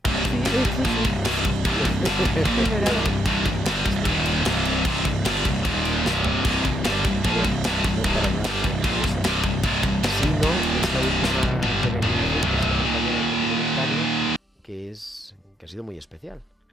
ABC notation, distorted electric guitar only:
X:1
M:4/4
L:1/8
Q:1/4=150
K:Cm
V:1 name="Distorted electric guitar" clef=bass
[C,,G,,C,] [C,,G,,] [G,,D,G,] [C,,G,,] [B,,F,B,] [C,,G,,] [C,,G,,C,] [C,,G,,] | [C,,G,,C,] [C,,G,,] [G,,D,G,] [C,,G,,] [B,,F,B,] [C,,G,,] [C,,G,,C,] [C,,G,,] | [C,,G,,C,] [C,,G,,] [G,,D,G,] [C,,G,,] [E,,B,,E,]2 [C,,G,,C,]2 | [C,,G,,C,] [C,,G,,] [G,,D,G,] [C,,G,,] [E,,B,,E,]2 [C,,G,,C,]2 |
[C,,G,,C,] [C,,G,,] [G,,D,G,] [C,,G,,] [B,,F,B,] [C,,G,,] [C,,G,,C,] [C,,G,,] | [C,,G,,C,] [C,,G,,] [G,,D,G,] [C,,G,,] [B,,F,B,] [C,,G,,] [C,,G,,C,] [C,,G,,] | [C,,G,,C,] [C,,G,,] [G,,D,G,] [C,,G,,] [E,,B,,E,]2 [C,,G,,C,]2 | [C,,G,,C,] [C,,G,,] [G,,D,G,] [C,,G,,] [E,,B,,E,]2 [C,,G,,C,]2 |
[E,,B,,E,]8 |]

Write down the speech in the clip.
Sí, de hecho sí. Efectivamente. Sí, sí, en verano. Este verano allá por el 20 y algo de agosto, al final de agosto. Pero Sí. bueno, no es para hablar solamente de eso, sino de esta última peregrinación que has acompañado como voluntaria, que es que ha sido muy especial.